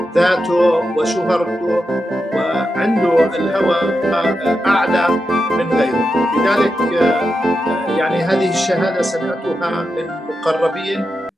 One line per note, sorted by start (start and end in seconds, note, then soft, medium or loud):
0.15 0.25 F2 medium
0.15 0.25 A3 medium
0.15 0.27 F4 medium
0.15 0.26 C5 medium
0.15 0.38 C6 medium
0.36 0.46 F2 medium
0.36 0.47 A3 medium
0.36 0.48 F4 medium
0.36 0.47 C5 medium
0.36 0.59 A#5 loud
0.58 0.68 A2 medium
0.58 0.70 A3 medium
0.58 0.70 F4 medium
0.58 0.69 C5 medium
0.58 0.75 A5 loud
0.74 0.88 F5 medium
0.80 0.90 A2 medium
0.80 0.91 A3 medium
0.80 0.91 F4 medium
0.80 0.90 C5 medium
0.89 0.95 G5 medium
1.01 1.11 A2 medium
1.01 1.13 A3 medium
1.01 1.12 F4 medium
1.01 1.12 C5 medium
1.01 1.66 F5 medium
1.24 1.34 A2 medium
1.24 1.34 A3 medium
1.24 1.35 F4 medium
1.24 1.34 C5 medium
1.46 1.56 A2 medium
1.46 1.56 A3 medium
1.46 1.57 F4 medium
1.46 1.56 C5 medium
1.67 1.77 A2 medium
1.67 1.77 A3 medium
1.67 1.79 F4 medium
1.67 1.78 C5 medium
1.87 1.98 C3 medium
1.87 1.99 G3 medium
1.87 1.99 E4 medium
1.87 2.10 C5 loud
1.87 1.99 C5 medium
2.09 2.20 C3 medium
2.09 2.20 G3 medium
2.09 2.20 E4 medium
2.09 2.20 C5 medium
2.09 2.33 D5 loud
2.31 2.42 C3 medium
2.31 2.42 G3 medium
2.31 2.42 E4 medium
2.31 2.41 C5 medium
2.31 2.54 E5 loud
2.53 2.62 C3 medium
2.53 2.63 G3 medium
2.53 2.64 E4 medium
2.53 2.63 C5 medium
2.53 2.77 F5 loud
2.74 2.84 C3 medium
2.74 2.85 G3 medium
2.74 2.85 E4 medium
2.74 2.84 C5 medium
2.74 2.99 G5 loud
2.95 3.06 C3 medium
2.95 3.05 G3 medium
2.95 3.05 E4 medium
2.95 3.05 C5 medium
2.95 3.17 F5 loud
3.16 3.27 E2 medium
3.16 3.28 G3 medium
3.16 3.27 C4 medium
3.16 3.26 C5 medium
3.16 3.24 E5 loud
3.32 3.45 C5 medium
3.39 3.49 E2 medium
3.39 3.49 G3 medium
3.39 3.49 C4 medium
3.39 3.48 C5 medium
3.45 3.61 D5 loud
3.59 3.69 E2 medium
3.59 3.70 G3 medium
3.59 3.70 C4 medium
3.59 3.69 C5 medium
3.59 4.04 C5 loud
3.81 3.91 E2 medium
3.81 3.91 G3 medium
3.81 3.91 C4 medium
3.81 3.90 C5 medium
4.02 4.12 E2 medium
4.02 4.13 G3 medium
4.02 4.13 C4 medium
4.02 4.12 C5 medium
4.02 4.23 D5 loud
4.23 4.33 E2 medium
4.23 4.33 G3 medium
4.23 4.33 C4 medium
4.23 4.33 C5 medium
4.23 4.29 E5 loud
4.44 4.54 F2 loud
4.44 4.55 A3 medium
4.44 4.54 C4 medium
4.44 4.54 C5 medium
4.44 4.51 F5 loud
4.65 4.75 F2 medium
4.65 4.76 A3 medium
4.65 4.75 C4 medium
4.65 4.76 C5 medium
4.65 4.87 G5 loud
4.86 4.96 F2 loud
4.86 4.97 A3 medium
4.86 4.96 C4 medium
4.86 4.96 C5 medium
4.86 5.08 A5 loud
5.08 5.17 F2 medium
5.08 5.18 A3 medium
5.08 5.17 C4 medium
5.08 5.18 C5 medium
5.08 5.14 C6 loud
5.28 5.38 F2 loud
5.28 5.40 A3 medium
5.28 5.39 C4 medium
5.28 5.39 C5 medium
5.28 5.50 D6 loud
5.49 5.59 F2 loud
5.49 5.61 A3 medium
5.49 5.61 C4 medium
5.49 5.59 C5 medium
5.49 5.56 C6 loud
5.70 5.81 E2 loud
5.70 5.82 A#3 medium
5.70 5.82 C4 loud
5.70 5.80 C5 loud
5.70 5.92 G5 loud
5.92 6.02 E2 loud
5.92 6.03 A#3 medium
5.92 6.03 C4 medium
5.92 6.02 C5 medium
5.92 6.14 A5 loud
6.13 6.23 E2 loud
6.13 6.25 A#3 medium
6.13 6.25 C4 medium
6.13 6.25 C5 medium
6.13 6.35 A#5 loud
6.33 6.45 E2 medium
6.33 6.46 A#3 medium
6.33 6.46 C4 medium
6.33 6.46 C5 medium
6.33 6.56 C6 loud
6.57 6.67 E2 loud
6.57 6.67 A#3 medium
6.57 6.67 C4 medium
6.57 6.67 C5 medium
6.57 6.63 D6 loud
6.78 6.88 E2 medium
6.78 6.88 A#3 medium
6.78 6.88 C4 medium
6.78 6.89 C5 medium
6.78 6.84 C6 loud
6.99 7.10 F2 loud
6.99 7.10 A3 medium
6.99 7.10 C4 loud
6.99 7.10 C5 medium
6.99 7.22 F5 loud
7.20 7.31 F2 medium
7.20 7.31 A3 medium
7.20 7.31 C4 medium
7.20 7.30 C5 medium
7.20 7.44 G5 loud
7.42 7.53 F2 loud
7.42 7.53 A3 medium
7.42 7.53 C4 medium
7.42 7.52 C5 medium
7.42 7.64 A5 loud
7.63 7.75 F2 medium
7.63 7.75 A3 medium
7.63 7.75 C4 medium
7.63 7.75 C5 medium
7.63 7.87 A#5 loud
7.86 7.97 A#2 medium
7.86 7.97 G3 medium
7.86 7.97 D4 medium
7.86 7.97 G4 medium
7.86 8.19 G5 medium
8.09 8.19 A#2 medium
8.09 8.19 G3 medium
8.09 8.20 D4 medium
8.09 8.20 G4 medium
8.20 8.29 F5 medium
8.29 8.41 C3 medium
8.29 8.42 G3 medium
8.29 8.42 C4 medium
8.29 8.41 G4 medium
8.29 8.77 F5 loud
8.53 8.63 C3 medium
8.53 8.65 G3 medium
8.53 8.65 C4 medium
8.53 8.64 G4 medium
8.76 8.86 C3 medium
8.76 8.87 G3 medium
8.76 8.87 A3 medium
8.76 8.86 G4 medium
8.76 9.43 E5 medium
8.98 9.09 C3 medium
8.98 9.10 G3 medium
8.98 9.09 A#3 medium
8.98 9.08 G4 medium
9.20 9.31 C3 medium
9.20 9.32 G3 medium
9.20 9.31 C4 medium
9.20 9.30 G4 medium
9.43 9.54 C3 medium
9.43 9.54 G3 medium
9.43 9.65 D4 medium
9.43 9.53 G4 medium
9.65 10.02 F2 soft
9.65 9.81 A3 soft
9.65 10.09 F4 soft
9.65 10.05 C5 medium
9.65 10.10 C5 medium
10.08 10.95 D4 medium
10.08 10.32 F5 soft
10.08 10.18 F5 medium
10.30 10.52 A5 medium
10.30 10.51 A5 medium
10.51 10.72 G5 medium
10.51 10.75 G5 medium
10.73 10.82 F5 medium
10.73 10.92 F5 medium
10.93 11.29 G2 medium
10.93 11.29 C4 soft
10.93 11.09 C4 soft
10.93 11.29 E5 medium